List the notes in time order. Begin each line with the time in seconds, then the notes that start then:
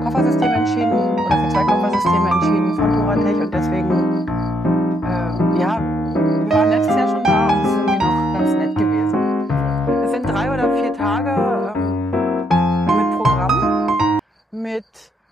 Already playing: D#2
0.17 E3 G3 C#4 D#4
0.42 F#5
0.55 G#2
0.81 F5
0.91 F#3 G#3 B3
1.18 A#5
1.29 D#2 G#5
1.55 B5
1.67 F#3 G#3 B3 G#5
1.93 B5
2.05 F2 F3 C6
2.31 D6
2.42 F3 G#3 D#4
2.78 A#1 D3
3.15 G#3 A#3 D4
3.53 D#2
3.90 F3 G3 C4 D#4
4.27 A#1
4.65 F3 G3 C4 D#4
5.02 A#1
5.39 F3 G3 C4 D#4
5.77 D#2
6.15 E3 G3 C#4 D#4
6.51 G#2 D#5
6.88 G#3 C4 G4 F5
7.25 D#2 G3 G5
7.49 G#5
7.64 G#3 C4 G4
7.88 G5
8.00 D#2 A#5
8.38 F#3 C#4 D#4
8.76 G#2
9.13 G#3 C4 F#4
9.50 C#2
9.87 A#3 C#4 F4
10.24 G#1
10.62 A#3 C#4 F4
10.99 G2
11.37 G3 A#3 F4
11.75 F#2
12.13 F#3 A#3 C4 E4
12.50 F2 F3 G#5
12.86 G#3 D#4 F4 C6
13.25 C2 C6
13.49 D#6
13.62 G#3 D#4 F4
13.88 C6
14.00 G#2 A#5